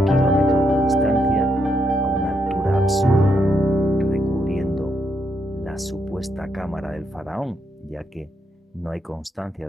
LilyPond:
<<
  \new Staff \with { instrumentName = "Harp" } { \time 3/4 \key c \mixolydian \tempo 4 = 57 << { g''2.~ | g''2.~ | g''2. | } \\ { d''16 <d'' g''>16 bes'16 <d'' g''>16 g''16 <d'' g''>16 bes'16 <d'' g''>16 g''16 <d'' g''>16 bes'16 <d'' g''>16~ | <d'' g''>2.~ | <d'' g''>2. | } >> }
  \new Staff \with { instrumentName = "Harp" } { \time 3/4 \key c \mixolydian \tuplet 3/2 { <c, d'>8 d'4~ d'4 d'8~ d'8 d'8 g,8 } | <c, g, e g c' e'>2.~ | <c, g, e g c' e'>2. | }
>>